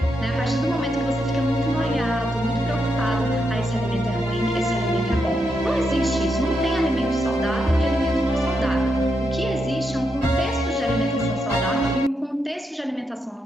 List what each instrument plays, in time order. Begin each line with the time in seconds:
0.00 double bass section A#1, trombone section A#2 F3, cello section C#4, viola section A#4 F5, french horn section A#4 F5, violin section C#5 F5 A#5, taiko
1.28 cello section C#4, violin section C#5
1.92 cello section A#3, violin section A#4
2.41 cello section A3, violin section A4
2.55 cello section C#4, violin section C#5
3.19 cello section C4, violin section C5
3.53 cello section A#3, violin section A#4
4.16 cello section F4, violin section F5
5.12 double bass section C2, trombone section G2 G3, cello section E4, french horn section C5 E5, viola section C5, violin section E5 G5, taiko
6.39 cello section E4, violin section E5
7.03 cello section C4, violin section C5
7.51 cello section A#3, violin section A#4
7.67 cello section E4, violin section E5, taiko
8.30 cello section D4, violin section D5
8.62 cello section C4, violin section C5
10.21 double bass section A#1, trombone section A#2, cello section C#4, french horn section A#4 F5, viola section C#5 F5, violin section C#5 F5 A#5, taiko
10.25 trombone section F3
10.87 double bass section A#1, violin section A#4 C#5, viola section C#5 F5
11.19 double bass section A#1, viola section C#5 F5, violin section C#5 F5
11.49 double bass section A#1, cello section C#4, viola section C#5 F5, violin section C#5 F5 A#5
11.83 double bass section A#1, viola section C#5 F5, violin section C#5 F5